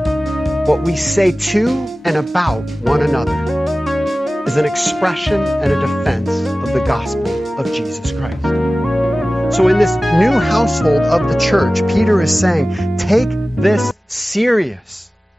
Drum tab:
HH |x--x--x--x--x--x--x--x--x--x--x--x--x--x--|x--x--x--x--x--x--x--x--x--x--x--x--x--x--|x--x--x--x--x--x--x--x--x--x--x--x--------|------------------------------------------|
SD |---o-----------o--------o-----o--------o--|------------------o-----o-----o-----------|------------------------o-----o-----o-----|------------------------------------------|
T2 |------------------------------------------|------------------------------------------|--------------------------------------o---|------------------------------------------|
FT |------------------------------------------|------------------------------------------|----------------------------------------o-|------------------------------------------|
BD |o-----o-----------------------------o-----|o-----o-----------------------------o-----|o-----o-----------o-----------------o-----|------------------------------------------|

HH |------------------------------------------|
SD |------------------------------------------|
T2 |------------------------------------------|
FT |------------------------------------------|
BD |------------------------------------------|